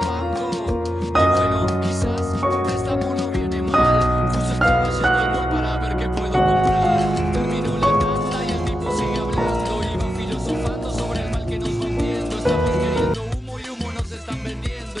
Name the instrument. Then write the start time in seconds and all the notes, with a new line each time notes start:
grand piano
Already playing: A#2 A#3 C#4 A#4 C5 C#5 A#5 C6 C#6
0.21 F4
0.68 A#3
1.15 F#2 D#5 D#6
1.62 F#3
2.03 A#3
2.43 F#4 C#5 C#6
2.90 C#4
3.34 F#3
3.74 B1 D#5 D#6
4.23 F#3
4.61 B3 F5 F6
5.04 F#4 F#5 F#6
5.50 D#4
5.94 F#3
6.34 G#1 F#4 F#5
6.82 G#3 F4 F5
7.35 B3
7.83 G#3 C#5 C#6
8.37 F4
8.86 G#3 B4 B5
9.37 A#1 A#4 A#5
9.94 F#3
10.46 A#3 D#4
10.94 A#1
11.45 F3
11.97 A#3 D4
12.45 D#2 B4
12.74 F#3
12.96 D#3 A#4